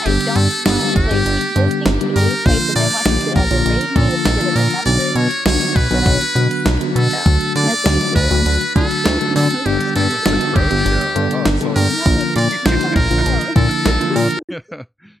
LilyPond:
<<
  \new Staff \with { instrumentName = "Muted trumpet" } { \time 4/4 \key g \lydian \tempo 4 = 100 g'8 a'8 a'8 g'4. r8 bes'8 | c''8 d''4 bes'4 a'4 bes'8 | d''8 cis''8 cis''8 b'4. r8 a'8~ | a'8 d''4 b'4 a'4 a'8 |
g'8 a'4 g'4. r8 bes'8~ | bes'8 d''8 c''8 bes'4 a'4 bes'8 | }
  \new Staff \with { instrumentName = "Tine electric piano" } { \time 4/4 \key g \lydian <d g b d' g'>8. r16 <d g b d' g'>8 r16 <d g b d' g'>8 r16 <d g b d' g'>8 r16 <d g b d' g'>8 r16 | <d f bes d' f'>8. r16 <d f bes d' g'>8 r16 <d f bes d' f'>8 r16 <d f bes d' f'>8 r16 <d f bes d' f'>8 r16 | <d fis b d' fis'>8. r16 <d fis b d' fis'>8 r16 <d fis b d' fis'>8 r16 <d fis b d' fis'>8 r16 <d fis b d' fis'>8 r16 | <d fis a d' fis'>8. r16 <d fis a d' fis'>8 r16 <d fis a d' fis'>8 r16 <d fis a d' fis'>8 r16 <d fis a d' fis'>8 r16 |
<d g b d' g'>8. r16 <d g b d' fis'>8 r16 <d g b d' g'>8 r16 <d g b d' a'>8 r16 <d g b d' a'>8 r16 | <d f bes d' f'>8. r16 <d f bes d' e'>8 r16 <d f bes d' f'>8 r16 <d f bes d' e'>8 r16 <d f bes d' f'>8 r16 | }
  \new Staff \with { instrumentName = "Analog synth bass" } { \clef bass \time 4/4 \key g \lydian g,,16 r16 g,16 r16 g,,16 r16 g,,16 g,,16 g,,16 r16 g,16 r16 g,,16 r16 g,16 r16 | bes,,16 r16 bes,16 r16 bes,,16 r16 bes,,16 bes,,16 bes,,16 r16 bes,16 r16 bes,,16 r16 bes,16 r16 | b,,16 r16 b,16 r16 b,,16 r16 b,,16 b,,16 b,,16 r16 b,16 r16 b,,16 r16 b,16 r16 | d,16 r16 d16 r16 d,16 r16 d,16 d,16 d,16 r16 d16 r16 d,16 r16 d16 r16 |
g,,16 r16 g,16 r16 g,,16 r16 g,,16 g,,16 g,,16 r16 g,16 r16 g,,16 r16 g,16 r16 | bes,,16 r16 bes,16 r16 bes,,16 r16 bes,,16 bes,,16 bes,,16 r16 bes,16 r16 bes,,16 r16 bes,16 r16 | }
  \new DrumStaff \with { instrumentName = "Drums" } \drummode { \time 4/4 hh16 hh16 hh16 hh16 <hh sn>16 hh16 <hh bd>16 hh16 hh16 hh16 hh16 hh16 <hh sn>16 hh16 hho16 hh16 | <hh bd>16 hh16 hh16 hh16 <hh sn>16 hh16 <hh bd>16 hh16 hh16 hh16 <hh bd>16 hh16 <hh sn>16 hh16 hho16 hh16 | hh16 hh16 hh16 hh16 <hh sn>16 hh16 <hh bd>16 hh16 <hh bd>16 hh16 hh16 hh16 <hh sn>16 hh16 hh16 hh16 | <hh bd>16 hh16 hh16 hh16 <hh sn>16 hh16 <hh bd>16 hh16 hh16 hh16 <hh bd>16 hh16 <hh sn>16 hh16 hho16 hh16 |
hh16 hh16 hh16 hh16 <hh sn>16 hh16 <hh bd>16 hh16 hh16 hh16 hh16 hh16 <hh sn>16 hh16 hho16 hh16 | <hh bd>16 hh16 hh16 hh16 <hh sn>16 hh16 <hh bd>16 hh16 hh16 hh16 <hh bd>16 hh16 <hh sn>16 hh16 hho16 hh16 | }
>>